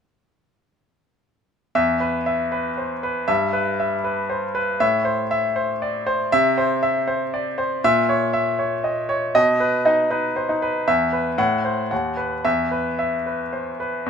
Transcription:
1.75 3.25 E2 medium
1.75 2.17 E5 medium
2.00 2.42 B4 soft
2.26 2.68 E5 medium
2.52 2.93 B4 soft
2.77 3.03 C5 soft
3.03 3.29 B4 medium
3.28 4.77 G2 medium
3.28 3.69 E5 medium
3.53 3.94 B4 medium
3.80 4.20 E5 medium
4.04 4.45 B4 medium
4.30 4.55 C5 soft
4.55 4.81 B4 medium
4.80 6.28 A2 medium
4.80 5.21 E5 medium
5.05 5.46 C5 medium
5.31 5.72 E5 medium
5.56 5.97 C5 medium
5.82 6.07 D5 soft
6.07 6.32 C5 medium
6.32 7.79 C3 medium
6.32 6.73 E5 loud
6.58 6.98 C5 medium
6.83 7.23 E5 medium
7.07 7.48 C5 medium
7.34 7.58 D5 medium
7.58 7.83 C5 medium
7.84 9.31 A#2 medium
7.84 8.24 E5 loud
8.09 8.49 C#5 medium
8.33 8.74 E5 medium
8.59 8.99 C#5 medium
8.84 9.09 D#5 soft
9.09 9.35 C#5 medium
9.35 10.83 B2 medium
9.35 9.75 D#5 medium
9.60 10.00 B4 medium
9.85 10.05 D#4 medium
9.85 10.25 D#5 medium
10.10 10.31 D#4 soft
10.10 10.51 B4 medium
10.36 10.61 C5 soft
10.49 10.69 D#4 soft
10.62 10.87 B4 medium
10.87 11.37 E2 medium
10.87 11.28 E5 medium
11.13 11.38 B4 medium
11.38 11.89 A2 medium
11.38 11.80 F#5 medium
11.65 11.91 C5 soft
11.91 12.43 D#2 medium
11.91 12.34 F#5 medium
12.17 12.44 B4 soft
12.44 14.02 E2 medium
12.44 12.88 E5 medium
12.71 13.15 B4 soft
12.99 13.42 E5 medium
13.26 13.69 B4 soft
13.53 13.79 C5 soft
13.80 14.06 B4 soft
14.06 14.09 E2 medium

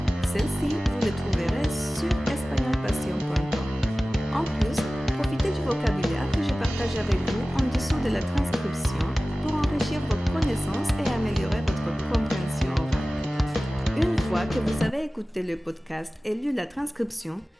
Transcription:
0.08 0.36 F2 medium
0.08 kick medium
0.08 ride medium
0.24 kick medium
0.39 0.67 G1 loud
0.39 kick medium
0.39 ride loud
0.70 0.99 G2 medium
0.70 ride medium
0.86 kick medium
1.01 1.30 F1 loud
1.01 snare loud
1.01 ride loud
1.33 1.64 D#2 loud
1.33 kick loud
1.33 ride medium
1.49 kick medium
1.64 1.92 D2 loud
1.64 kick loud
1.64 ride loud
1.95 2.24 D2 medium
1.95 ride medium
2.11 kick loud
2.26 2.55 D2 loud
2.26 snare loud
2.26 ride loud
2.57 2.86 C3 medium
2.57 kick medium
2.57 ride medium
2.73 kick loud
2.88 3.17 D2 loud
2.88 kick loud
2.88 ride loud
3.20 3.49 D3 loud
3.20 ride medium
3.36 kick medium
3.52 3.80 C2 loud
3.52 snare loud
3.52 ride loud
3.83 4.11 A2 medium
3.83 kick medium
3.83 ride medium
3.99 kick medium
4.14 4.42 D2 loud
4.14 kick medium
4.14 ride loud
4.46 4.74 D2 medium
4.46 ride medium
4.61 kick loud
4.77 5.05 D2 loud
4.77 snare loud
4.77 ride loud
5.08 5.36 C3 loud
5.08 kick medium
5.08 ride medium
5.24 kick medium
5.40 5.67 D2 loud
5.40 kick loud
5.40 ride loud
5.71 5.99 D3 loud
5.71 ride medium
5.87 kick medium
6.02 6.30 C2 loud
6.02 snare loud
6.02 ride loud
6.33 6.61 G2 medium
6.33 kick medium
6.33 ride medium
6.49 kick medium
6.64 6.93 F1 loud
6.64 kick loud
6.64 crash loud
6.96 7.25 F1 medium
6.96 ride medium
7.12 kick loud
7.27 7.56 F1 loud
7.27 snare loud
7.27 ride loud
7.58 7.87 D#2 loud
7.58 kick medium
7.58 ride medium
7.75 kick loud
7.89 8.18 F1 loud
7.89 kick loud
7.89 ride loud
8.21 8.50 F2 medium
8.21 ride medium
8.38 kick loud
8.53 8.81 D#2 loud
8.53 snare loud
8.53 ride loud
8.85 9.12 C2 medium
8.85 kick medium
8.85 ride medium
9.01 kick medium
9.16 9.44 G1 medium
9.16 kick loud
9.16 ride loud
9.48 9.76 G1 medium
9.48 ride medium
9.64 kick loud
9.80 10.07 G1 loud
9.80 snare loud
9.80 ride loud
10.11 10.38 F2 medium
10.11 kick medium
10.11 ride medium
10.27 kick medium
10.42 10.70 G1 loud
10.42 kick loud
10.42 ride loud
10.73 11.01 G2 medium
10.73 ride medium
10.89 kick medium
11.05 11.32 F1 loud
11.05 snare loud
11.05 ride loud
11.36 11.64 D#2 loud
11.36 kick medium
11.36 ride medium
11.52 kick medium
11.68 11.95 D2 loud
11.68 kick loud
11.68 ride loud
11.99 12.26 D2 loud
11.99 ride medium
12.15 kick medium
12.30 12.58 D2 loud
12.30 snare loud
12.30 ride loud
12.61 12.89 C3 medium
12.61 kick medium
12.61 ride medium
12.77 kick loud
12.92 13.20 D2 loud
12.92 kick medium
12.92 ride loud
13.24 13.52 D3 medium
13.24 ride medium
13.40 kick loud
13.54 13.83 C2 loud
13.54 snare loud
13.54 ride loud
13.86 14.14 A2 medium
13.86 kick medium
13.86 ride medium
14.02 kick medium
14.18 14.46 D2 loud
14.18 kick loud
14.18 snare medium
14.35 snare medium
14.50 14.78 D2 medium
14.50 snare medium
14.67 snare medium
14.81 14.90 D2 medium
14.81 high tom medium

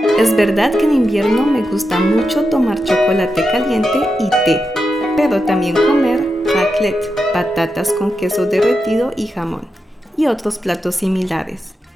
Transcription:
0.03 1.16 E4 medium
0.03 0.72 G#4 medium
0.03 0.73 B4 medium
0.03 0.74 D#5 medium
0.03 0.72 E5 medium
0.08 1.17 G#4 medium
0.08 0.90 C#5 medium
0.73 1.18 G#4 medium
0.73 1.18 B4 medium
0.73 1.16 D#5 medium
0.73 1.18 E5 medium
0.90 1.21 B4 medium
1.18 2.58 D#4 medium
1.18 1.47 G#4 soft
1.18 2.59 G#4 medium
1.18 1.46 B4 soft
1.18 1.45 D#5 medium
1.23 2.15 B4 medium
1.47 2.17 B4 medium
1.47 2.18 D#5 medium
1.90 2.84 E4 medium
1.90 2.15 A4 medium
1.90 2.90 C#5 medium
2.15 2.59 A4 medium
2.15 2.62 B4 medium
2.15 2.61 D#5 loud
2.62 2.88 B4 medium
2.62 2.87 D#5 medium
2.86 3.31 F#4 medium
2.86 3.59 F#4 medium
2.86 3.59 B4 medium
2.86 3.58 D#5 medium
2.86 3.36 D#5 loud
2.86 3.59 F#5 medium
2.91 3.34 B4 medium
3.34 3.79 A4 medium
3.34 3.81 D#5 medium
3.34 3.83 F#5 medium
3.58 4.03 F#4 medium
3.58 4.02 B4 medium
3.58 4.03 D#5 medium
3.58 4.01 F#5 medium
3.82 4.27 G#4 medium
3.82 4.28 C#5 medium
3.82 4.32 E5 loud
4.02 5.01 F#4 soft
4.02 5.02 B4 medium
4.02 5.01 F#5 medium
4.31 4.72 B4 loud
4.31 4.73 D#5 medium
4.31 4.73 F#5 loud
4.74 5.69 D#4 medium
4.74 5.70 G#4 medium
4.74 5.76 B4 medium
5.01 5.46 F#4 medium
5.01 5.47 B4 medium
5.01 5.46 D#5 medium
5.01 5.46 F#5 medium
5.47 5.75 F#4 soft
5.47 5.75 B4 medium
5.47 5.74 F#5 soft
5.74 6.41 E4 medium
5.74 6.42 G#4 medium
5.74 6.45 G#4 medium
5.74 6.45 B4 medium
5.74 6.47 C#5 medium
5.74 6.46 D#5 medium
5.74 6.46 E5 medium
6.45 6.89 G#4 medium
6.45 7.13 G#4 medium
6.45 6.89 B4 medium
6.45 7.13 B4 medium
6.45 6.90 D#5 medium
6.45 7.17 D#5 medium
6.90 7.88 G#4 soft
6.90 7.87 B4 soft
7.17 8.28 G#4 medium
7.17 8.28 B4 medium
7.17 8.28 E5 medium
7.87 8.31 G#4 medium
7.87 8.31 B4 medium
7.87 8.30 E5 medium
8.31 8.56 G#4 soft
8.31 8.57 B4 soft
8.31 8.56 D#5 medium
8.57 8.93 G#4 medium
8.57 8.99 G#4 medium
8.57 8.94 B4 medium
8.57 8.94 D#5 medium
8.57 8.93 E5 medium
8.62 9.01 E5 medium

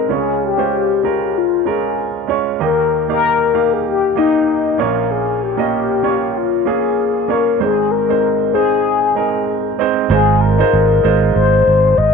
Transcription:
0.00 0.09 G#3 medium
0.00 0.12 C4 medium
0.00 0.12 D#4 medium
0.00 0.12 A#4 medium
0.00 0.14 A#4 medium
0.00 0.12 C5 medium
0.09 2.56 C#2 soft
0.09 2.56 C#3 soft
0.09 0.46 G#3 medium
0.09 0.46 C#4 soft
0.09 0.47 F4 medium
0.09 0.42 G#4 medium
0.09 0.47 C#5 medium
0.45 1.39 G4 medium
0.57 0.94 G#3 medium
0.57 0.94 C#4 medium
0.57 0.94 F4 soft
0.57 0.95 C5 medium
1.03 1.54 G#3 medium
1.03 1.54 C#4 soft
1.03 1.54 F4 medium
1.03 1.54 A#4 medium
1.38 1.69 F4 medium
1.65 2.16 G#3 medium
1.65 2.16 C#4 medium
1.65 2.17 F4 soft
1.65 2.30 G#4 medium
1.65 2.17 A#4 medium
2.27 2.53 G#3 medium
2.27 2.54 C#4 medium
2.27 2.54 F4 medium
2.27 2.54 C#5 medium
2.59 4.75 D#2 medium
2.59 4.75 D#3 soft
2.59 2.97 A#3 medium
2.59 2.97 D#4 soft
2.59 2.97 G4 medium
2.59 3.07 A#4 medium
2.59 2.98 D#5 medium
3.08 3.44 A#3 medium
3.08 3.45 D#4 medium
3.08 3.45 G4 medium
3.08 3.75 A#4 loud
3.08 3.45 F5 medium
3.54 4.04 A#3 medium
3.54 4.04 D#4 medium
3.54 4.04 G4 medium
3.54 4.05 F5 medium
3.73 3.86 G#4 medium
3.88 4.16 G4 medium
4.16 4.66 A#3 medium
4.16 4.67 D#4 medium
4.16 4.81 D#4 medium
4.16 4.67 G4 medium
4.16 4.67 D#5 medium
4.78 7.25 A#1 medium
4.78 7.25 A#2 medium
4.78 5.41 A#3 medium
4.78 5.42 C#4 medium
4.78 5.42 F4 medium
4.78 5.13 A#4 medium
4.78 5.42 C#5 medium
5.11 5.45 G#4 medium
5.43 6.39 G4 loud
5.57 5.94 A#3 medium
5.57 5.94 C#4 medium
5.57 5.94 F4 medium
5.57 5.95 D#5 medium
6.03 6.54 A#3 medium
6.03 6.54 C#4 medium
6.03 6.54 F4 medium
6.03 6.54 C#5 medium
6.37 6.68 F4 medium
6.65 7.16 A#3 medium
6.65 7.16 C#4 soft
6.65 7.17 F4 medium
6.65 7.33 G#4 medium
6.65 7.17 G#4 medium
7.28 7.54 A#3 medium
7.28 7.54 C#4 medium
7.28 7.54 F4 medium
7.28 7.61 A#4 medium
7.28 7.55 C#5 medium
7.59 10.06 G#1 medium
7.59 10.06 G#2 soft
7.59 7.97 G#3 medium
7.59 7.97 C4 soft
7.59 7.97 D#4 soft
7.59 7.93 G#4 medium
7.59 7.98 C5 medium
7.91 8.54 A#4 medium
8.09 8.45 G#3 medium
8.09 8.45 C4 medium
8.09 8.45 D#4 medium
8.09 8.45 C5 medium
8.53 9.04 G#3 medium
8.53 9.04 C4 medium
8.53 9.05 D#4 medium
8.53 9.75 G#4 medium
8.53 9.05 C5 medium
9.15 9.66 G#3 medium
9.15 9.66 C4 medium
9.15 9.67 D#4 medium
9.15 9.67 A#4 medium
9.79 10.04 G#3 medium
9.79 10.04 C4 medium
9.79 10.04 D#4 medium
9.79 10.05 C5 medium
10.10 10.61 G#1 loud
10.10 11.00 G#2 medium
10.10 10.47 G#3 medium
10.10 10.47 D#4 medium
10.10 10.47 F4 medium
10.10 10.42 G#4 medium
10.10 10.48 C5 medium
10.41 11.34 A#4 loud
10.58 10.94 G#3 medium
10.58 10.95 D#4 medium
10.58 10.95 F4 medium
10.58 10.95 C5 medium
10.73 10.99 G#1 loud
11.04 11.30 G#1 loud
11.04 11.90 G#3 medium
11.04 11.90 D#4 medium
11.04 11.90 F4 medium
11.04 11.90 C5 medium
11.35 11.61 G#1 medium
11.35 11.99 C5 loud
11.67 11.93 G#1 medium
11.97 12.14 G#1 medium
11.97 12.14 D#5 loud

